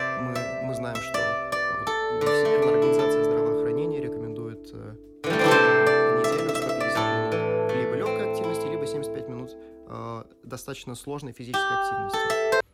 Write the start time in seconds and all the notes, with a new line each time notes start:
Already playing: C3 C5 D5 E5
0.35 E5
0.95 E5
1.14 D5
1.52 D5
1.87 A4
2.21 D3
2.26 D5
2.45 A3
2.62 D4
2.82 E4
2.99 A4
5.24 D3 E3
5.30 G3 A3
5.39 C4 D4
5.44 E4 G4
5.48 C3 A4 C5
5.86 D5
6.24 E5
6.32 E5
6.38 E5
6.49 E5
6.55 E5
6.62 E5
6.69 E5
6.80 D5
6.95 A2 A4
7.32 E3
7.69 A3
8.06 C4
8.44 E4
11.54 G4
12.13 A4
12.30 E5
12.52 D5